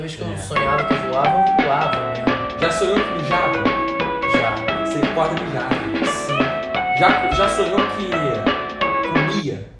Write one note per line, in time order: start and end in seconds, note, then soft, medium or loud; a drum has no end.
0.56 0.78 A2 medium
0.56 0.79 E3 medium
0.56 0.78 G3 medium
0.56 0.77 C#4 medium
0.56 0.76 G4 medium
0.56 0.78 C#5 loud
0.56 kick loud
0.56 closed hi-hat medium
0.77 0.90 G3 soft
0.77 0.90 C#4 soft
0.77 0.90 G4 medium
0.77 1.25 E5 loud
0.77 muted upright bass stroke medium
0.77 closed hi-hat medium
0.90 1.11 G2 medium
0.90 1.12 A2 medium
0.90 1.13 E3 medium
0.90 1.13 G3 medium
0.90 1.12 C#4 medium
0.90 1.11 G4 medium
0.90 snare loud
0.90 closed hi-hat medium
1.12 1.23 G3 soft
1.12 1.24 C#4 medium
1.12 1.25 G4 medium
1.12 muted upright bass stroke soft
1.12 closed hi-hat medium
1.24 1.46 F#2 medium
1.24 1.46 E3 medium
1.24 1.47 G3 medium
1.24 1.46 C#4 medium
1.24 1.45 G4 medium
1.24 1.59 G5 loud
1.24 kick loud
1.24 closed hi-hat medium
1.46 1.57 G3 soft
1.46 1.58 C#4 soft
1.46 1.58 G4 medium
1.46 muted upright bass stroke medium
1.46 closed hi-hat medium
1.58 1.81 E2 medium
1.58 1.81 A2 medium
1.58 1.81 E3 medium
1.58 1.81 G3 medium
1.58 1.80 C#4 medium
1.58 1.79 G4 medium
1.58 1.81 F#5 loud
1.58 snare loud
1.58 closed hi-hat medium
1.80 1.92 G3 soft
1.80 1.92 C#4 medium
1.80 1.92 G4 medium
1.80 2.25 E5 loud
1.80 muted upright bass stroke medium
1.80 closed hi-hat medium
1.91 2.15 D2 medium
1.91 2.15 D3 medium
1.91 2.15 A3 medium
1.91 2.14 C4 medium
1.91 2.12 F#4 medium
1.91 kick loud
1.91 closed hi-hat medium
2.14 2.26 A3 soft
2.14 2.26 C4 soft
2.14 2.27 F#4 medium
2.14 muted upright bass stroke medium
2.14 closed hi-hat medium
2.26 2.49 F2 medium
2.26 2.49 D3 medium
2.26 2.50 A3 medium
2.26 2.49 C4 medium
2.26 2.48 F#4 medium
2.26 2.60 D5 medium
2.26 snare loud
2.26 closed hi-hat medium
2.49 2.62 A3 soft
2.49 2.62 C4 soft
2.49 2.62 F#4 medium
2.49 muted upright bass stroke medium
2.49 closed hi-hat medium
2.62 2.84 F#2 medium
2.62 2.84 D3 medium
2.62 2.85 A3 medium
2.62 2.85 C4 medium
2.62 2.83 F#4 medium
2.62 2.98 E5 loud
2.62 kick loud
2.62 closed hi-hat medium
2.84 2.97 A3 soft
2.84 2.97 C4 soft
2.84 2.97 F#4 medium
2.84 muted upright bass stroke medium
2.84 closed hi-hat medium
2.96 3.18 A2 medium
2.96 3.19 D3 medium
2.96 3.19 A3 medium
2.96 3.19 C4 medium
2.96 3.18 F#4 medium
2.96 3.29 D5 medium
2.96 kick medium
2.96 snare loud
2.96 closed hi-hat medium
3.19 3.32 A3 soft
3.19 3.32 C4 medium
3.19 3.31 F#4 medium
3.19 muted upright bass stroke medium
3.19 closed hi-hat medium
3.31 3.53 A1 medium
3.31 3.53 A2 medium
3.31 3.54 E3 medium
3.31 3.54 G3 medium
3.31 3.53 C#4 medium
3.31 3.52 E4 medium
3.31 3.54 C#5 loud
3.31 kick loud
3.31 closed hi-hat medium
3.53 3.65 G3 soft
3.53 3.65 C#4 medium
3.53 3.65 E4 medium
3.53 3.59 B4 medium
3.53 muted upright bass stroke medium
3.53 closed hi-hat medium
3.65 3.87 B1 medium
3.65 3.87 A2 medium
3.65 3.88 E3 medium
3.65 3.88 G3 medium
3.65 3.87 C#4 medium
3.65 3.86 E4 medium
3.65 3.98 C#5 medium
3.65 snare loud
3.65 closed hi-hat medium
3.87 3.98 G3 medium
3.87 3.99 C#4 soft
3.87 3.99 E4 medium
3.87 muted upright bass stroke medium
3.87 closed hi-hat medium
3.98 4.21 C#2 medium
3.98 4.21 E3 medium
3.98 4.22 G3 medium
3.98 4.21 C#4 medium
3.98 4.20 E4 medium
3.98 4.23 B4 medium
3.98 kick loud
3.98 closed hi-hat medium
4.21 4.33 G3 soft
4.21 4.33 C#4 medium
4.21 4.34 E4 medium
4.21 4.33 C#5 medium
4.21 muted upright bass stroke medium
4.21 closed hi-hat medium
4.33 4.55 D2 medium
4.33 4.56 A2 medium
4.33 4.56 E3 medium
4.33 4.56 G3 medium
4.33 4.56 C#4 medium
4.33 4.55 E4 medium
4.33 4.68 C#5 medium
4.33 snare loud
4.33 closed hi-hat medium
4.56 4.67 G3 soft
4.56 4.67 C#4 soft
4.56 4.68 E4 soft
4.56 closed hi-hat medium
4.68 4.90 C#2 medium
4.68 4.90 A2 medium
4.68 4.91 E3 medium
4.68 4.91 G3 medium
4.68 4.91 C#4 medium
4.68 4.89 E4 medium
4.68 5.67 E5 medium
4.68 kick loud
4.68 closed hi-hat medium
4.90 5.02 G3 soft
4.90 5.03 C#4 soft
4.90 5.03 E4 medium
4.90 muted upright bass stroke medium
4.90 closed hi-hat medium
5.02 5.24 B1 medium
5.02 5.25 A2 medium
5.02 5.25 E3 medium
5.02 5.25 G3 medium
5.02 5.24 C#4 medium
5.02 5.23 E4 medium
5.02 snare loud
5.02 closed hi-hat medium
5.24 5.36 G3 medium
5.24 5.37 C#4 medium
5.24 5.37 E4 medium
5.24 muted upright bass stroke medium
5.24 closed hi-hat medium
5.36 5.59 A1 medium
5.36 5.59 E3 medium
5.36 5.59 G3 medium
5.36 5.58 C#4 medium
5.36 5.57 E4 medium
5.36 kick loud
5.36 closed hi-hat medium
5.58 5.71 G3 medium
5.58 5.72 C#4 medium
5.58 5.71 E4 medium
5.58 muted upright bass stroke medium
5.58 closed hi-hat medium
5.71 5.93 C#2 medium
5.71 5.94 A2 medium
5.71 5.94 E3 medium
5.71 5.94 G3 medium
5.71 5.93 C#4 loud
5.71 5.92 E4 loud
5.71 kick medium
5.71 snare loud
5.71 closed hi-hat medium
5.93 6.06 G3 soft
5.93 6.06 C#4 medium
5.93 6.06 E4 medium
5.93 muted upright bass stroke medium
5.93 snare medium
6.02 snare medium
6.06 6.27 D2 medium
6.06 6.28 D3 medium
6.06 6.29 A3 medium
6.06 6.28 C4 medium
6.06 6.27 F#4 medium
6.06 6.27 D5 loud
6.06 kick loud
6.06 closed hi-hat medium
6.28 6.39 A3 soft
6.28 6.40 C4 soft
6.28 6.40 F#4 medium
6.28 6.76 E5 loud
6.28 muted upright bass stroke medium
6.28 closed hi-hat medium
6.40 6.62 E2 medium
6.40 6.62 D3 medium
6.40 6.63 A3 medium
6.40 6.62 C4 medium
6.40 6.61 F#4 medium
6.40 snare loud
6.40 closed hi-hat medium
6.62 6.73 A3 soft
6.62 6.74 C4 medium
6.62 6.74 F#4 medium
6.62 muted upright bass stroke medium
6.62 closed hi-hat medium
6.73 6.96 F#2 medium
6.73 6.96 D3 medium
6.73 6.97 A3 medium
6.73 6.96 C4 medium
6.73 6.94 F#4 medium
6.73 7.09 F#5 loud
6.73 kick loud
6.73 closed hi-hat medium
6.95 7.07 A3 soft
6.95 7.08 C4 soft
6.95 7.08 F#4 medium
6.95 closed hi-hat medium
7.08 7.31 G#2 medium
7.08 7.31 D3 medium
7.08 7.31 A3 medium
7.08 7.31 C4 medium
7.08 7.29 F#4 medium
7.08 7.32 F#5 loud
7.08 snare loud
7.08 closed hi-hat medium
7.31 7.42 A3 soft
7.31 7.43 C4 soft
7.31 7.43 F#4 medium
7.31 7.77 E5 loud
7.31 muted upright bass stroke medium
7.31 closed hi-hat medium
7.43 7.65 A2 medium
7.43 7.66 D3 medium
7.43 7.66 A3 medium
7.43 7.65 C4 medium
7.43 7.64 F#4 medium
7.43 kick loud
7.43 closed hi-hat medium
7.65 7.76 A3 soft
7.65 7.77 C4 soft
7.65 7.77 F#4 medium
7.65 muted upright bass stroke medium
7.65 closed hi-hat medium
7.77 8.00 G#2 medium
7.77 8.00 D3 medium
7.77 8.00 A3 medium
7.77 7.98 C4 medium
7.77 7.97 F#4 medium
7.77 8.13 D5 medium
7.77 snare loud
7.77 closed hi-hat medium
7.98 8.10 A3 soft
7.98 8.11 C4 soft
7.98 8.12 F#4 medium
7.98 closed hi-hat medium
8.11 8.34 F#2 medium
8.11 8.34 D3 medium
8.11 8.35 A3 medium
8.11 8.34 C4 medium
8.11 8.32 F#4 medium
8.11 8.47 E5 loud
8.11 kick loud
8.11 closed hi-hat medium
8.33 8.45 A3 soft
8.33 8.46 C4 medium
8.33 8.46 F#4 medium
8.33 muted upright bass stroke medium
8.33 closed hi-hat medium
8.46 8.68 D2 loud
8.46 8.69 D3 medium
8.46 8.69 A3 medium
8.46 8.68 C4 medium
8.46 8.67 F#4 medium
8.46 8.81 D5 loud
8.46 kick medium
8.46 snare loud
8.46 closed hi-hat medium
8.68 8.81 A3 soft
8.68 8.81 C4 medium
8.68 8.81 F#4 medium
8.68 muted upright bass stroke medium
8.68 closed hi-hat medium
8.80 9.03 C#2 medium
8.80 9.03 A2 medium
8.80 9.04 E3 medium
8.80 9.04 G3 medium
8.80 9.03 C#4 medium
8.80 9.02 E4 medium
8.80 9.04 C#5 loud
8.80 kick loud
8.80 closed hi-hat medium
9.03 9.15 G3 soft
9.03 9.16 C#4 soft
9.03 9.16 E4 soft
9.03 9.15 B4 medium
9.03 muted upright bass stroke medium
9.03 closed hi-hat medium
9.15 9.38 B1 loud
9.15 9.38 A2 medium
9.15 9.38 E3 medium
9.15 9.38 G3 medium
9.15 9.37 C#4 medium
9.15 9.35 E4 medium
9.15 9.44 C#5 medium
9.15 snare loud
9.15 closed hi-hat medium
9.37 9.44 G3 soft
9.37 9.44 C#4 medium
9.37 9.44 E4 medium
9.37 muted upright bass stroke medium
9.37 closed hi-hat medium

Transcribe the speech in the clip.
vez que É. eu sonhava que voava, eu voava mesmo. Já sonhou que mijava? Já. Você acorda mijado. Sim, Já, já sonhou que comia?